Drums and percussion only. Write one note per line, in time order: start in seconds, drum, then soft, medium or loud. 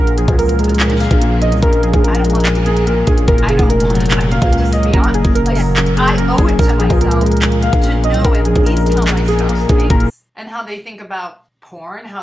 0.07 closed hi-hat medium
0.18 closed hi-hat medium
0.28 kick medium
0.28 closed hi-hat medium
0.39 closed hi-hat medium
0.49 closed hi-hat medium
0.59 closed hi-hat medium
0.64 closed hi-hat medium
0.69 closed hi-hat medium
0.75 closed hi-hat medium
0.80 clap loud
0.80 closed hi-hat medium
0.90 closed hi-hat medium
1.00 closed hi-hat medium
1.11 kick medium
1.11 closed hi-hat medium
1.22 closed hi-hat medium
1.42 closed hi-hat medium
1.52 closed hi-hat medium
1.62 kick loud
1.62 closed hi-hat medium
1.73 closed hi-hat medium
1.83 closed hi-hat medium
1.93 kick medium
1.93 closed hi-hat medium
2.04 closed hi-hat medium
2.15 closed hi-hat medium
2.24 closed hi-hat medium
2.24 open hi-hat medium
2.30 closed hi-hat medium
2.35 closed hi-hat medium
2.40 closed hi-hat medium
2.45 clap loud
2.45 closed hi-hat medium
2.55 closed hi-hat medium
2.66 closed hi-hat medium
2.77 closed hi-hat medium
2.87 closed hi-hat medium
3.07 kick medium
3.07 closed hi-hat medium
3.18 closed hi-hat medium
3.28 kick loud
3.28 closed hi-hat medium
3.38 closed hi-hat medium
3.49 closed hi-hat medium
3.59 kick medium
3.59 closed hi-hat medium
3.70 closed hi-hat medium
3.80 closed hi-hat medium
3.90 closed hi-hat medium
3.95 closed hi-hat medium
4.00 closed hi-hat medium
4.06 closed hi-hat medium
4.11 clap loud
4.11 closed hi-hat medium
4.21 closed hi-hat medium
4.31 closed hi-hat medium
4.42 kick medium
4.42 closed hi-hat medium
4.53 closed hi-hat medium
4.73 closed hi-hat medium
4.83 closed hi-hat medium
4.93 kick loud
4.93 closed hi-hat medium
5.04 closed hi-hat medium
5.14 closed hi-hat medium
5.25 kick medium
5.25 closed hi-hat medium
5.36 closed hi-hat medium
5.46 closed hi-hat medium
5.55 open hi-hat medium
5.76 clap loud
5.76 closed hi-hat medium
5.86 closed hi-hat medium
5.97 closed hi-hat medium
6.08 closed hi-hat medium
6.18 closed hi-hat medium
6.38 kick loud
6.38 closed hi-hat medium
6.49 closed hi-hat medium
6.59 kick loud
6.59 closed hi-hat medium
6.69 closed hi-hat medium
6.80 closed hi-hat medium
6.90 kick medium
6.90 closed hi-hat medium
7.01 closed hi-hat medium
7.11 closed hi-hat medium
7.21 closed hi-hat medium
7.26 closed hi-hat medium
7.32 closed hi-hat medium
7.37 closed hi-hat medium
7.42 clap loud
7.42 closed hi-hat medium
7.52 closed hi-hat medium
7.62 closed hi-hat medium
7.73 kick medium
7.73 closed hi-hat medium
7.84 closed hi-hat medium
8.04 closed hi-hat medium
8.14 closed hi-hat medium
8.24 kick loud
8.24 closed hi-hat medium
8.35 closed hi-hat medium
8.45 closed hi-hat medium
8.55 kick medium
8.55 closed hi-hat medium
8.66 closed hi-hat medium
8.77 closed hi-hat medium
8.86 closed hi-hat medium
8.86 open hi-hat medium
8.92 closed hi-hat medium
8.97 closed hi-hat medium
9.02 closed hi-hat medium
9.07 clap loud
9.07 closed hi-hat medium
9.17 closed hi-hat medium
9.28 closed hi-hat medium
9.39 closed hi-hat medium
9.49 closed hi-hat medium
9.69 kick loud
9.69 closed hi-hat medium
9.80 closed hi-hat medium
9.90 kick loud
9.90 closed hi-hat medium
10.00 closed hi-hat medium